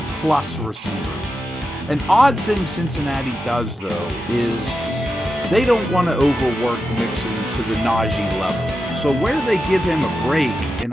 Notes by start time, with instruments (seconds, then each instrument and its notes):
0.08 picked electric bass A1, distorted electric guitar A2 E3 A3, kick, open hi-hat
0.27 picked electric bass G1, distorted electric guitar G2 D3 G3
0.46 picked electric bass E1, distorted electric guitar E2 B2, open hi-hat
0.84 picked electric bass G1, distorted electric guitar G2 D3 G3, snare, open hi-hat
1.04 picked electric bass E1, distorted electric guitar E2 B2 E3, kick
1.23 picked electric bass C2, distorted electric guitar C3 G3 C4, kick, open hi-hat
1.61 picked electric bass E1, distorted electric guitar E2 B2 E3, kick, open hi-hat
1.80 picked electric bass E1, distorted electric guitar E2 B2
1.99 picked electric bass G1, distorted electric guitar G2 D3 G3, kick, open hi-hat
2.18 picked electric bass E1, distorted electric guitar E2 B2
2.38 picked electric bass E1, distorted electric guitar E2 B2 E3, snare, open hi-hat
2.57 picked electric bass G1, distorted electric guitar G2 D3 G3, kick
2.75 picked electric bass E1, distorted electric guitar E2 B2, open hi-hat
2.95 picked electric bass E1, distorted electric guitar E2 B2 E3, kick
3.14 picked electric bass A1, distorted electric guitar A2 E3 A3, kick, open hi-hat
3.32 picked electric bass G1, distorted electric guitar G2 D3 G3
3.52 picked electric bass E1, distorted electric guitar E2 B2, open hi-hat
3.90 picked electric bass G1, distorted electric guitar G2 D3 G3, snare, open hi-hat
4.09 picked electric bass E1, distorted electric guitar E2 B2 E3, kick
4.29 picked electric bass C2, distorted electric guitar C3 G3 C4, snare
4.49 snare
4.67 picked electric bass E1, distorted electric guitar E2 B2 E3, analog synth pad E3 B3 E4, lead electric guitar E5, kick, crash, china
4.86 picked electric bass E1, distorted electric guitar E2 B2
5.06 picked electric bass G1, distorted electric guitar G2 D3 G3, kick, china
5.25 picked electric bass D2, distorted electric guitar D3 A3 D4, kick
5.44 picked electric bass E1, distorted electric guitar E2 B2, lead electric guitar E5, snare, china
5.64 picked electric bass B1, distorted electric guitar B2 F#3 B3, lead electric guitar C5, kick
5.82 picked electric bass E1, distorted electric guitar E2 B2, lead electric guitar B4, china
6.02 picked electric bass E1, distorted electric guitar E2 B2
6.21 picked electric bass E1, distorted electric guitar E2 B2 E3, lead electric guitar A4, kick, china
6.39 picked electric bass A1, distorted electric guitar A2 E3 A3, kick
6.59 china
6.78 picked electric bass E1, distorted electric guitar E2 B2, crash
6.97 picked electric bass C2, distorted electric guitar C3 G3 C4, snare, china
7.16 picked electric bass B1, distorted electric guitar B2 F#3 B3, kick
7.36 china
7.53 picked electric bass A1, distorted electric guitar A2 E3 A3, analog synth pad E4 B4 E5, kick
7.73 picked electric bass E1, distorted electric guitar E2 B2 E3, lead electric guitar E5, kick, china
7.92 picked electric bass E1, distorted electric guitar E2 B2
8.11 picked electric bass G1, distorted electric guitar G2 D3 G3, kick, china
8.31 picked electric bass D2, distorted electric guitar D3 A3 D4, lead electric guitar E5, kick
8.49 picked electric bass E1, distorted electric guitar E2 B2, snare, china
8.69 picked electric bass B1, distorted electric guitar B2 F#3 B3, kick
8.88 picked electric bass E1, distorted electric guitar E2 B2, lead electric guitar E5, china
9.07 picked electric bass E1, distorted electric guitar E2 B2
9.24 picked electric bass D2, distorted electric guitar D3 A3 D4, lead electric guitar A5, kick, china
9.63 picked electric bass F#1, distorted electric guitar F#2 C#3 F#3, analog synth pad E4 B4, kick, china
9.82 picked electric bass E1, distorted electric guitar E2 B2 E3, kick
10.02 snare, china
10.40 picked electric bass G1, distorted electric guitar G2 D3 G3, snare
10.58 picked electric bass F#1, distorted electric guitar F#2 C#3 F#3, floor tom
10.78 picked electric bass D2, distorted electric guitar D3 A3 D4, overdriven electric guitar F4, analog synth pad A4 F5, lead electric guitar F5, kick, crash